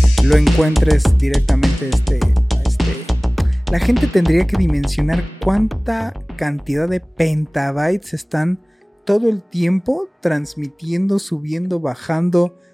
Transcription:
0.03 0.15 B1 medium
0.03 closed hi-hat soft
0.18 0.29 B1 loud
0.18 closed hi-hat medium
0.32 0.44 B1 medium
0.32 closed hi-hat medium
0.47 0.58 B1 loud
0.47 snare loud
0.47 closed hi-hat medium
0.61 closed hi-hat soft
0.76 0.87 B1 medium
0.76 closed hi-hat medium
0.90 1.02 B1 medium
0.90 closed hi-hat medium
1.05 1.17 B1 loud
1.05 kick loud
1.05 closed hi-hat medium
1.20 closed hi-hat soft
1.34 1.46 F#1 medium
1.34 closed hi-hat medium
1.49 1.60 B1 medium
1.49 closed hi-hat medium
1.63 1.75 B1 loud
1.63 snare loud
1.63 closed hi-hat medium
1.78 closed hi-hat soft
1.92 2.04 B1 medium
1.92 closed hi-hat medium
2.07 2.19 A1 medium
2.07 closed hi-hat medium
2.21 2.33 B1 loud
2.21 kick loud
2.21 closed hi-hat medium
2.36 2.48 B1 medium
2.36 closed hi-hat soft
2.51 2.62 B1 medium
2.51 closed hi-hat medium
2.65 2.77 B1 medium
2.65 closed hi-hat soft
2.80 2.91 B1 medium
2.80 snare loud
2.80 closed hi-hat medium
2.94 closed hi-hat soft
3.09 3.20 B1 medium
3.09 closed hi-hat medium
3.23 3.35 B1 medium
3.23 closed hi-hat medium
3.38 3.50 B1 loud
3.38 kick loud
3.38 closed hi-hat medium
3.53 closed hi-hat soft
3.67 3.79 F#1 medium
3.67 closed hi-hat medium
3.82 3.93 B1 medium
3.82 snare soft
3.82 closed hi-hat soft
3.96 4.08 B1 loud
3.96 snare loud
3.96 closed hi-hat medium
4.11 closed hi-hat soft
4.25 4.37 B1 medium
4.25 closed hi-hat medium
4.40 4.52 A1 medium
4.40 closed hi-hat soft
4.55 4.66 G1 loud
4.55 kick loud
4.55 closed hi-hat soft
4.69 4.81 G1 medium
4.69 closed hi-hat soft
4.84 4.95 G1 medium
4.84 closed hi-hat medium
4.98 5.10 G1 medium
4.98 closed hi-hat soft
5.13 5.24 G1 medium
5.13 snare loud
5.13 closed hi-hat soft
5.27 closed hi-hat soft
5.42 5.53 G1 medium
5.42 closed hi-hat medium
5.56 5.68 G1 medium
5.56 closed hi-hat medium
5.71 5.83 G1 loud
5.71 kick loud
5.71 closed hi-hat medium
5.86 closed hi-hat soft
6.00 6.12 G2 medium
6.00 closed hi-hat medium
6.15 6.26 G1 medium
6.15 closed hi-hat soft
6.29 6.41 G1 medium
6.29 snare loud
6.29 closed hi-hat soft
6.44 closed hi-hat soft
6.58 6.70 G1 medium
6.58 closed hi-hat medium
6.73 6.85 D1 medium
6.73 closed hi-hat soft
6.88 6.99 G1 loud
6.88 kick loud
6.88 closed hi-hat soft
7.02 7.14 G1 medium
7.02 closed hi-hat soft
7.17 7.28 G1 medium
7.17 closed hi-hat medium
7.31 7.43 G1 medium
7.31 closed hi-hat soft
7.46 7.57 G1 loud
7.46 snare loud
7.46 closed hi-hat soft
7.60 closed hi-hat soft
7.75 7.86 G1 medium
7.75 closed hi-hat medium
7.89 8.01 G1 medium
7.89 closed hi-hat soft
8.04 8.16 G1 loud
8.04 kick loud
8.33 8.45 G2 medium
8.33 closed hi-hat medium
8.48 8.59 G1 medium
8.48 snare soft
8.48 closed hi-hat soft
8.62 8.74 G1 medium
8.62 snare loud
8.91 9.03 G1 medium
8.91 closed hi-hat medium
9.06 9.18 G1 medium

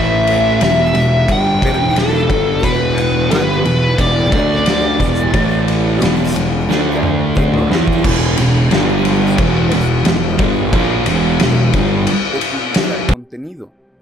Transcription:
0.00 0.57 A1 loud
0.00 0.60 A2 medium
0.00 0.60 E3 medium
0.00 0.61 A3 loud
0.00 0.62 E5 loud
0.27 ride medium
0.61 0.93 E1 medium
0.61 0.93 E2 medium
0.61 0.94 B2 medium
0.61 0.94 E3 loud
0.61 1.32 E5 loud
0.61 snare loud
0.61 ride loud
0.94 1.26 E1 medium
0.94 1.21 E2 medium
0.94 1.22 B2 medium
0.94 ride medium
1.28 1.60 G1 loud
1.28 1.61 G2 medium
1.28 1.62 D3 medium
1.28 1.62 G3 medium
1.28 2.00 G5 loud
1.28 kick loud
1.28 ride loud
1.62 2.26 E1 medium
1.62 2.29 E2 medium
1.62 2.29 B2 loud
1.62 2.30 E3 loud
1.62 kick loud
1.62 ride medium
1.96 2.64 A4 medium
1.96 snare loud
1.96 ride loud
2.30 2.61 G1 loud
2.30 2.63 G2 medium
2.30 2.63 D3 loud
2.30 2.63 G3 loud
2.30 kick loud
2.30 ride medium
2.63 3.27 E1 loud
2.63 3.30 E2 medium
2.63 3.31 B2 loud
2.63 3.31 E3 medium
2.63 3.27 B4 loud
2.63 kick loud
2.63 ride loud
2.98 ride medium
3.31 3.63 G1 medium
3.31 3.64 G2 medium
3.31 3.64 D3 medium
3.31 3.65 G3 medium
3.31 4.01 B4 medium
3.31 snare loud
3.31 ride medium
3.65 3.96 E1 medium
3.65 3.92 E2 medium
3.65 3.92 B2 medium
3.65 ride medium
3.98 4.30 E1 loud
3.98 4.31 E2 medium
3.98 4.31 B2 medium
3.98 4.32 E3 medium
3.98 7.33 D5 loud
3.98 kick loud
3.98 ride loud
4.31 4.96 D2 loud
4.31 4.99 D3 medium
4.31 4.99 A3 medium
4.31 4.99 D4 loud
4.31 kick loud
4.31 ride medium
4.66 snare loud
4.66 ride loud
5.00 5.32 E1 loud
5.00 5.33 E2 medium
5.00 5.33 B2 loud
5.00 5.33 E3 loud
5.00 kick loud
5.00 ride medium
5.34 5.98 A1 loud
5.34 6.01 A2 medium
5.34 6.01 E3 medium
5.34 6.02 A3 loud
5.34 kick loud
5.34 ride medium
5.68 ride medium
6.02 6.33 E1 loud
6.02 6.34 E2 medium
6.02 6.34 B2 medium
6.02 6.35 E3 medium
6.02 snare loud
6.02 ride medium
6.35 6.67 E1 medium
6.35 6.62 E2 medium
6.35 6.62 B2 medium
6.35 ride medium
6.69 7.33 D2 loud
6.69 7.35 D3 medium
6.69 7.36 A3 loud
6.69 7.36 D4 medium
6.69 snare medium
7.03 mid tom medium
7.36 7.68 D2 loud
7.36 7.69 D3 medium
7.36 7.70 A3 medium
7.36 7.70 D4 loud
7.36 kick medium
7.54 mid tom medium
7.70 8.02 E2 medium
7.70 8.03 E3 medium
7.70 8.03 B3 loud
7.70 8.04 E4 loud
7.70 snare loud
7.88 kick medium
8.04 8.36 E1 medium
8.04 8.37 E2 medium
8.04 8.37 B2 medium
8.04 8.37 E3 loud
8.04 kick loud
8.04 crash loud
8.37 8.69 E1 medium
8.37 8.65 E2 medium
8.37 8.65 B2 medium
8.37 ride medium
8.71 9.35 G1 loud
8.71 9.38 G2 medium
8.71 9.38 D3 medium
8.71 9.38 G3 medium
8.71 snare loud
8.71 ride medium
9.05 ride medium
9.38 9.70 E1 loud
9.38 9.70 E2 medium
9.38 9.71 B2 medium
9.38 9.72 E3 medium
9.38 kick loud
9.38 ride loud
9.71 10.04 E1 medium
9.71 9.99 E2 medium
9.71 10.00 B2 medium
9.71 ride medium
10.04 10.38 E1 medium
10.04 10.32 E2 medium
10.04 10.33 B2 medium
10.04 snare loud
10.04 ride loud
10.38 10.71 G1 loud
10.38 10.72 G2 medium
10.38 10.72 D3 loud
10.38 10.72 G3 loud
10.38 kick loud
10.38 ride medium
10.72 11.05 A#1 loud
10.72 11.06 A#2 medium
10.72 11.06 F3 medium
10.72 11.06 A#3 loud
10.72 kick loud
10.72 ride loud
11.06 11.39 E1 loud
11.06 11.39 E2 medium
11.06 11.39 B2 medium
11.06 11.40 E3 loud
11.06 ride medium
11.40 11.73 E1 medium
11.40 11.68 E2 medium
11.40 11.68 B2 medium
11.40 snare loud
11.40 ride loud
11.73 12.06 G1 loud
11.73 12.07 G2 loud
11.73 12.08 D3 loud
11.73 12.08 G3 loud
11.73 kick loud
11.73 ride medium
12.07 ride loud
12.41 ride medium
12.74 snare loud
12.74 ride loud
13.09 13.14 B1 loud
13.09 13.14 B2 loud
13.09 13.14 F#3 loud
13.09 kick loud
13.09 ride medium

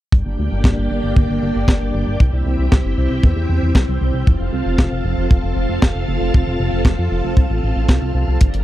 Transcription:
0.12 0.23 G1 medium
0.12 2.18 A#3 medium
0.12 2.18 D4 medium
0.12 2.18 G4 medium
0.12 2.18 D5 medium
0.12 2.18 G5 medium
0.12 kick loud
0.26 0.36 G1 medium
0.39 0.49 D2 medium
0.52 0.62 G1 medium
0.64 0.75 G1 loud
0.64 kick medium
0.64 snare loud
0.78 0.88 G1 medium
0.91 1.01 G1 medium
1.03 1.14 G1 medium
1.16 1.27 G1 loud
1.16 kick loud
1.29 1.40 G1 medium
1.43 1.53 G1 medium
1.55 1.66 G1 medium
1.68 1.79 G1 medium
1.68 kick medium
1.68 snare loud
1.81 1.92 G1 medium
1.94 2.05 G1 medium
2.07 2.17 G1 medium
2.20 2.30 C2 medium
2.20 8.37 C4 medium
2.20 4.25 E4 medium
2.20 4.25 G4 medium
2.20 4.25 E5 medium
2.20 4.25 G5 medium
2.20 kick loud
2.33 2.43 C2 medium
2.46 2.56 C2 medium
2.59 2.69 C2 medium
2.72 2.82 C2 medium
2.72 kick medium
2.72 snare loud
2.85 2.95 G1 medium
2.98 3.08 C2 medium
3.11 3.21 C2 medium
3.23 3.34 E2 loud
3.23 kick loud
3.36 3.47 E2 medium
3.49 3.60 E2 medium
3.62 3.73 E2 medium
3.75 3.85 C2 medium
3.75 kick loud
3.75 snare loud
3.88 3.99 C2 medium
4.01 4.12 C2 medium
4.14 4.24 C2 medium
4.27 4.37 F1 loud
4.27 8.37 F4 medium
4.27 8.37 A4 medium
4.27 8.37 F5 medium
4.27 8.37 A5 medium
4.27 kick loud
4.40 4.50 F1 medium
4.53 4.63 C2 medium
4.66 4.76 F1 medium
4.78 4.89 F1 loud
4.78 kick medium
4.78 snare loud
4.92 5.02 F1 medium
5.04 5.15 F1 medium
5.18 5.28 F1 medium
5.31 5.41 F1 medium
5.31 kick loud
5.43 5.54 F1 medium
5.56 5.67 F1 medium
5.69 5.80 F1 medium
5.82 5.93 F1 medium
5.82 kick medium
5.82 snare loud
5.95 6.05 F1 medium
6.08 6.18 F1 medium
6.21 6.31 F1 medium
6.34 6.45 F1 loud
6.34 kick loud
6.47 6.57 F1 medium
6.60 6.70 F1 medium
6.73 6.83 F1 medium
6.85 6.96 F1 loud
6.85 kick loud
6.85 snare loud
6.99 7.09 F2 medium
7.11 7.22 F1 medium
7.24 7.35 F1 medium
7.37 7.47 C2 loud
7.37 kick loud
7.50 7.61 A1 medium
7.63 7.74 A1 medium
7.76 7.86 A1 medium
7.89 7.99 C2 medium
7.89 kick medium
7.89 snare loud
8.02 8.12 C2 medium
8.15 8.25 C2 medium
8.28 8.38 C2 medium
8.41 8.51 G1 loud
8.41 8.64 D4 medium
8.41 8.64 G4 medium
8.41 8.64 A#4 medium
8.41 8.64 G5 medium
8.41 8.64 A#5 medium
8.41 kick loud
8.41 closed hi-hat medium
8.54 8.64 G1 medium
8.54 closed hi-hat soft

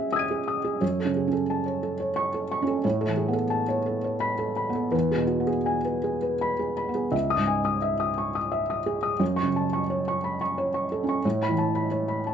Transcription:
0.00 0.78 C#3 soft
0.00 0.84 G#3 soft
0.00 0.84 F#4 soft
0.00 0.31 G#4 soft
0.00 0.84 E5 soft
0.00 0.84 G#5 soft
0.12 0.40 D#6 soft
0.12 0.77 E6 soft
0.12 0.79 G#6 soft
0.19 0.80 D#7 soft
0.31 0.58 G#4 soft
0.48 0.75 D#6 soft
0.64 0.82 G#4 soft
0.81 2.80 F#2 soft
0.81 1.09 C#5 soft
1.00 1.27 A4 soft
1.05 1.41 C#3 soft
1.17 1.33 G#4 soft
1.28 1.64 C#4 soft
1.33 1.60 A4 soft
1.50 1.77 A5 soft
1.66 1.93 C#5 soft
1.83 2.10 A4 soft
2.00 2.27 C#5 soft
2.16 2.43 C#6 medium
2.34 2.61 A4 soft
2.52 2.78 C#6 soft
2.62 2.85 C#4 soft
2.67 2.84 A4 soft
2.84 4.89 A2 medium
2.84 3.11 C#5 soft
3.01 3.28 A4 soft
3.06 3.43 E3 soft
3.17 3.35 G#4 soft
3.28 3.65 B3 soft
3.33 3.62 A4 medium
3.50 3.79 A5 soft
3.68 3.97 C#5 soft
3.86 4.14 A4 soft
4.04 4.32 C#5 soft
4.20 4.49 B5 medium
4.39 4.67 A4 soft
4.57 4.85 B5 soft
4.70 4.93 B3 soft
4.75 4.93 A4 soft
4.92 7.09 E2 soft
4.92 5.22 B4 soft
5.11 5.41 G#4 soft
5.16 5.56 B2 soft
5.27 5.47 F#4 soft
5.40 5.81 B3 soft
5.47 5.77 G#4 soft
5.66 5.96 G#5 soft
5.85 6.15 B4 soft
6.04 6.33 G#4 soft
6.22 6.52 B4 soft
6.41 6.70 B5 medium
6.59 6.89 G#4 soft
6.77 7.06 B5 soft
6.89 7.13 B3 soft
6.95 7.13 G#4 soft
7.12 9.15 C#2 medium
7.12 7.41 E5 soft
7.30 7.59 D#6 medium
7.37 7.74 G#2 soft
7.47 7.76 G#5 soft
7.65 7.93 D#6 soft
7.82 8.11 E5 soft
8.00 8.28 D#6 soft
8.18 8.35 C#6 soft
8.35 8.62 D#6 soft
8.52 8.79 E5 soft
8.70 8.97 D#6 soft
8.86 9.13 G#4 soft
9.03 9.20 D#6 soft
9.19 11.20 F#2 soft
9.19 9.47 C#5 soft
9.36 9.64 C#6 medium
9.43 9.79 C#3 soft
9.56 9.82 A5 soft
9.73 9.99 C#6 soft
9.90 10.16 C#5 soft
10.08 10.34 C#6 soft
10.24 10.40 B5 soft
10.41 10.67 C#6 soft
10.58 10.84 C#5 soft
10.74 11.01 C#6 soft
10.92 11.19 A4 soft
11.04 11.25 C#4 soft
11.09 11.25 C#6 soft
11.25 12.33 A2 medium
11.25 11.52 C#5 soft
11.43 11.69 B5 medium
11.48 11.84 E3 soft
11.58 11.86 A5 soft
11.75 12.02 B5 soft
11.91 12.19 C#5 soft
12.08 12.33 B5 soft
12.27 12.33 A5 soft

